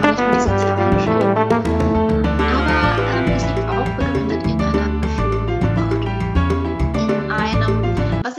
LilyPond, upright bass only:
\new Staff \with { instrumentName = "Upright bass" } { \clef bass \time 4/4 \key d \minor \tempo 4 = 204 g,,4. g,4. a,4~ | a,4. e,4 e,8 d,4~ | d,4. a,,4. a,,4~ | a,,4. e,4. d,4~ |
d,4. a,,4. a,,4~ | a,,4. e,4. d,4~ | d,4. a,,4. a,,4 | }